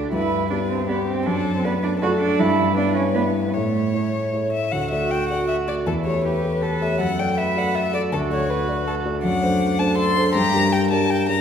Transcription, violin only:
0.13 0.48 B4 medium
0.52 0.88 B4 medium
0.88 1.25 G4 soft
1.26 1.67 A4 medium
1.65 2.01 B4 medium
2.02 2.75 A4 medium
2.76 3.55 B4 medium
3.53 4.52 C#5 medium
4.53 4.73 E5 medium
4.72 4.91 F#5 medium
4.91 5.13 E5 medium
5.11 5.29 G5 medium
5.29 5.48 F#5 medium
5.48 5.56 E5 medium
5.68 5.75 D5 medium
5.87 5.94 A4 medium
6.06 6.24 C#5 medium
6.25 6.64 B4 medium
6.63 6.84 A4 medium
6.82 7.00 E5 medium
7.01 7.21 F#5 medium
7.20 7.39 G5 medium
7.38 7.60 E5 medium
7.58 7.77 F#5 medium
7.75 7.94 E5 medium
7.94 8.02 D5 medium
8.13 8.20 A4 medium
8.32 8.51 C#5 medium
8.50 8.87 B4 medium
8.87 8.95 A4 medium
9.24 9.81 F#5 medium
9.79 9.97 A5 medium
9.98 10.34 C6 medium
10.35 10.74 A#5 medium
10.73 10.90 G5 medium
10.91 11.12 A5 medium
11.10 11.28 G5 medium
11.29 11.40 A#5 medium

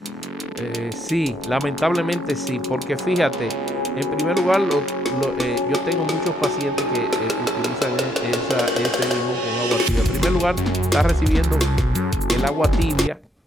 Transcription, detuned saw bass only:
0.00 0.22 E1 loud
0.23 0.56 F#1 loud
0.57 1.08 F#1 medium
1.26 1.60 F#1 medium
1.61 2.46 F#1 loud
2.47 2.97 E1 medium
2.99 3.32 F#1 loud
3.33 3.84 C#2 loud
3.85 4.35 E1 loud
4.37 5.22 F#1 loud
5.23 5.73 E1 loud
5.75 6.08 F#1 loud
6.09 6.59 F#1 medium
6.78 7.11 F#1 medium
7.13 7.97 F#1 loud
7.99 8.49 E1 loud
8.51 8.84 F#1 medium
8.85 9.20 C#2 medium
9.89 10.39 F#1 loud
10.58 11.08 F#2 loud
11.09 11.69 C#2 medium
11.69 11.94 C2 medium
11.95 12.11 F#2 loud
12.13 12.29 F#1 loud
12.30 12.46 F#1 medium
12.64 13.07 F#1 loud

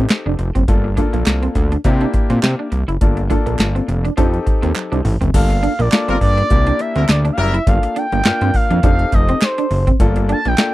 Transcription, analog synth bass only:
0.26 0.36 F1 loud
0.39 0.51 F1 medium
0.55 0.65 F#1 medium
0.68 1.02 G1 loud
1.14 1.23 A#1 loud
1.27 1.48 C2 medium
1.55 1.77 D2 medium
1.85 2.06 C3 loud
2.30 2.40 A#2 medium
2.43 2.55 C3 medium
2.72 2.84 C2 medium
2.88 2.98 F#1 medium
3.01 3.35 G1 loud
3.46 3.56 A#1 medium
3.59 3.81 G1 loud
3.88 4.10 F1 loud
4.18 4.39 F2 medium
4.63 4.73 D#2 loud
4.92 5.02 C2 medium
5.05 5.17 A1 medium
5.21 5.31 F#1 medium
5.34 5.68 G1 loud
5.79 5.89 A#1 medium
6.08 6.18 G1 medium
6.21 6.43 G2 loud
6.51 6.72 C2 medium
6.96 7.05 D2 loud
7.09 7.31 D2 medium
7.38 7.60 F#1 medium
7.67 7.79 G1 loud
8.12 8.22 G1 medium
8.26 8.32 G2 medium
8.41 8.51 G2 medium
8.71 8.80 F2 medium
8.84 9.05 F1 loud
9.13 9.34 F1 loud
9.71 9.93 F#1 medium
10.00 10.34 G1 loud
10.46 10.55 A#1 medium

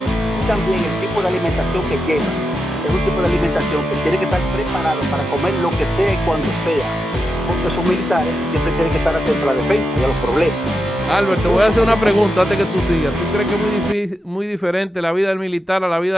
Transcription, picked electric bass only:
0.06 0.28 A1 medium
0.41 0.63 A1 medium
0.75 0.98 A1 medium
1.11 1.33 A1 medium
1.48 1.70 E1 medium
1.82 2.04 E1 medium
2.16 2.39 B1 medium
2.53 2.75 C2 medium
2.89 3.11 D2 medium
3.25 3.47 D2 medium
3.60 3.82 D2 medium
3.94 4.16 D2 medium
4.32 4.54 C2 medium
4.66 4.88 C2 medium
5.01 5.23 G1 medium
5.37 5.59 G1 medium
5.73 5.94 A1 medium
6.08 6.30 A1 medium
6.42 6.64 A1 medium
6.79 7.00 A1 medium
7.13 7.35 E1 medium
7.50 7.72 E1 medium
7.83 8.06 B1 medium
8.19 8.41 E1 medium
8.55 8.77 D2 medium
8.91 9.12 D2 medium
9.24 9.46 D2 medium
9.59 9.81 D2 medium
9.96 10.18 C2 medium
10.28 10.51 C2 medium
10.64 10.87 G1 medium
10.99 11.22 C2 medium
11.37 11.59 A1 medium
11.72 11.94 A1 medium
12.06 12.29 A1 medium
12.40 12.63 D2 medium
12.78 13.00 E1 medium
13.12 13.35 E1 medium
13.46 13.69 B1 medium
13.82 13.92 E1 medium

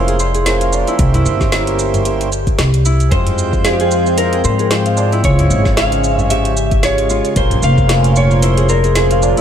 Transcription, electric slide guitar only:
3.12 3.61 C5 loud
3.65 3.73 G#4 medium
3.73 3.80 G4 medium
3.81 4.19 G#4 medium
4.18 4.73 A#4 loud
4.71 5.10 C5 loud
5.25 5.79 C#5 loud
5.78 6.14 F5 loud
6.14 6.27 E5 loud
6.31 6.80 E5 loud
6.84 7.23 C#5 loud
7.37 7.62 C5 loud
7.64 8.13 F5 loud
8.17 8.43 C#5 medium
8.43 8.70 C5 loud
8.70 8.97 A#4 medium
8.96 9.35 G#4 loud

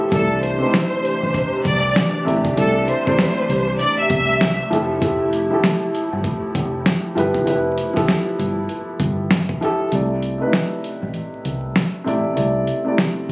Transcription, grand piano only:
0.00 0.14 F3 medium
0.00 0.14 E4 medium
0.00 0.13 G4 medium
0.00 0.14 A4 loud
0.11 0.56 C3 medium
0.11 0.57 A3 medium
0.11 0.57 E4 medium
0.11 0.58 D5 medium
0.59 1.69 C3 medium
0.59 1.70 A3 medium
0.59 0.66 D#4 medium
0.59 1.71 C5 medium
0.68 1.74 E4 medium
2.25 2.52 C3 medium
2.25 2.53 A3 medium
2.25 2.55 E4 medium
2.25 2.56 D5 medium
2.54 3.00 C3 medium
2.54 3.00 A3 medium
2.54 3.01 E4 medium
2.54 3.02 D5 medium
3.05 4.15 C3 medium
3.05 4.15 A3 medium
3.05 4.16 E4 medium
3.05 4.17 D5 medium
4.70 4.97 F3 loud
4.70 4.99 E4 medium
4.70 5.00 G4 medium
4.70 5.01 A4 loud
4.99 5.45 F3 medium
4.99 5.45 E4 medium
4.99 5.46 G4 medium
4.99 5.47 A4 medium
5.50 6.60 F3 medium
5.50 6.60 E4 medium
5.50 6.61 G4 medium
5.50 6.62 A4 medium
7.15 7.43 F3 medium
7.15 7.44 E4 medium
7.15 7.45 G4 medium
7.15 7.46 B4 loud
7.44 7.90 F3 medium
7.44 7.90 E4 medium
7.44 7.91 G4 medium
7.44 7.92 B4 medium
7.93 9.04 F3 medium
7.93 9.04 E4 medium
7.93 9.05 G4 medium
7.93 9.06 A4 medium
9.61 9.89 F3 medium
9.61 9.90 E4 medium
9.61 9.91 G4 medium
9.61 9.91 A4 loud
9.91 10.36 C3 medium
9.91 10.36 A3 medium
9.91 10.37 E4 medium
9.91 10.38 D5 medium
10.38 11.49 C3 medium
10.38 11.49 A3 medium
10.38 10.46 D#4 medium
10.38 11.50 B4 medium
10.47 11.53 E4 medium
12.04 12.32 C3 medium
12.04 12.33 A3 medium
12.04 12.34 E4 medium
12.04 12.35 D5 medium
12.33 12.79 C3 medium
12.33 12.80 A3 medium
12.33 12.80 E4 medium
12.33 12.81 D5 medium
12.84 13.32 C3 medium
12.84 13.32 A3 medium
12.84 13.32 E4 medium
12.84 13.32 D5 medium

